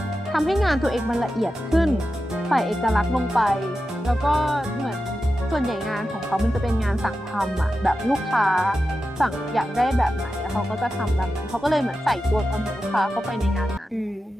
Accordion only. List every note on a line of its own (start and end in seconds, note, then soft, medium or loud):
0.00 0.27 F5 medium
0.26 0.86 D#5 medium
0.84 0.99 C#5 medium
0.98 1.53 A#4 medium
2.31 2.44 D#5 medium
2.46 2.61 G5 medium
2.59 3.29 F5 loud
3.32 3.47 D#5 medium
3.48 3.89 D5 medium
3.90 3.97 C5 medium
4.07 4.47 C5 medium
4.66 4.79 C#5 medium
4.81 4.94 G5 medium
4.94 5.39 F5 medium
5.40 5.51 C#5 medium
5.52 6.65 C#5 medium
6.98 7.44 C5 medium
7.40 7.86 D#5 medium
7.84 8.00 F5 medium
7.98 8.98 G5 loud
9.32 9.47 D5 medium
9.48 9.61 F5 medium
9.60 9.73 G5 medium
9.74 10.20 G5 medium
10.19 11.32 F5 medium
11.65 11.79 D#5 medium
11.80 11.94 G5 loud
11.93 12.69 F5 loud
12.66 12.80 D#5 medium
12.83 13.28 D5 loud
13.25 13.39 A#4 medium
13.40 13.77 A#4 medium